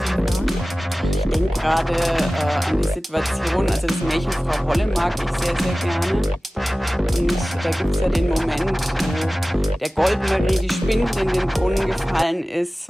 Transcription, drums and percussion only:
0.07 closed hi-hat
0.28 kick, closed hi-hat
0.32 closed hi-hat
0.35 closed hi-hat
0.49 snare, closed hi-hat
0.70 closed hi-hat
0.92 closed hi-hat
1.13 closed hi-hat
1.34 kick, closed hi-hat
1.55 closed hi-hat
1.77 closed hi-hat
1.98 closed hi-hat
2.02 closed hi-hat
2.05 closed hi-hat
2.19 snare, closed hi-hat
2.41 closed hi-hat
2.62 closed hi-hat
2.83 closed hi-hat
3.04 closed hi-hat
3.26 closed hi-hat
3.47 closed hi-hat
3.68 kick, closed hi-hat
3.72 closed hi-hat
3.75 closed hi-hat
3.89 snare, closed hi-hat
4.11 closed hi-hat
4.32 closed hi-hat
4.53 closed hi-hat
4.75 kick, closed hi-hat
4.96 closed hi-hat
5.17 closed hi-hat
5.38 closed hi-hat
5.42 closed hi-hat
5.46 closed hi-hat
5.60 snare, closed hi-hat
5.81 closed hi-hat
6.02 closed hi-hat
6.24 closed hi-hat
6.45 closed hi-hat
6.66 closed hi-hat
6.87 closed hi-hat
7.09 kick, closed hi-hat
7.12 closed hi-hat
7.16 closed hi-hat
7.30 snare, closed hi-hat
7.51 closed hi-hat
7.72 closed hi-hat
7.94 closed hi-hat
8.15 kick, closed hi-hat
8.36 closed hi-hat
8.58 closed hi-hat
8.79 closed hi-hat
8.83 closed hi-hat
8.86 closed hi-hat
9.00 snare, closed hi-hat
9.21 closed hi-hat
9.43 closed hi-hat
9.64 closed hi-hat
9.85 closed hi-hat
10.06 closed hi-hat
10.28 closed hi-hat
10.49 kick, closed hi-hat
10.53 closed hi-hat
10.56 closed hi-hat
10.70 snare, closed hi-hat
10.92 closed hi-hat
11.13 closed hi-hat
11.34 closed hi-hat
11.55 kick, closed hi-hat
11.77 closed hi-hat
11.98 closed hi-hat
12.19 closed hi-hat

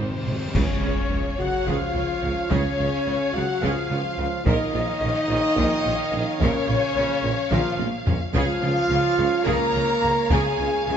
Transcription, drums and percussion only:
0.27 taiko low-mid
0.55 concert bass drum, taiko, crash
0.84 taiko rim
1.68 taiko
2.51 taiko
3.63 taiko
3.91 taiko rim
4.46 taiko
5.30 taiko rim
5.58 taiko
6.40 taiko
7.52 taiko mid
7.79 taiko high
8.07 taiko low
8.35 taiko
9.47 taiko
10.30 taiko

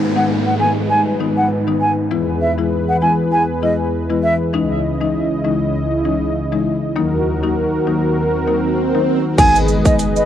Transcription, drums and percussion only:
9.38 kick, closed hi-hat, crash, maracas
9.55 maracas
9.68 maracas
9.85 kick, maracas
9.99 closed hi-hat, maracas
10.16 maracas

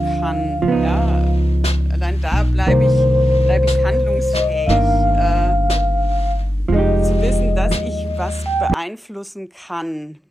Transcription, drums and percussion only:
0.62 brush sweep
1.64 brush sweep, snare, hi-hat pedal
2.66 brush sweep
3.67 brush sweep, snare, hi-hat pedal
4.34 snare
4.69 brush sweep, snare
5.70 brush sweep, snare, hi-hat pedal
6.70 brush sweep
7.71 brush sweep, snare, hi-hat pedal

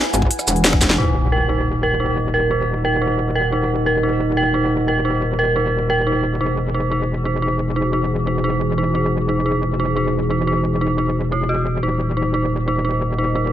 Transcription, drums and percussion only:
0.14 closed hi-hat, shaker
0.22 kick
0.31 closed hi-hat
0.39 cross-stick, closed hi-hat, shaker
0.48 closed hi-hat, shaker
0.56 closed hi-hat
0.64 snare, closed hi-hat
0.73 kick, cross-stick
0.81 kick, snare, closed hi-hat, shaker
0.90 snare

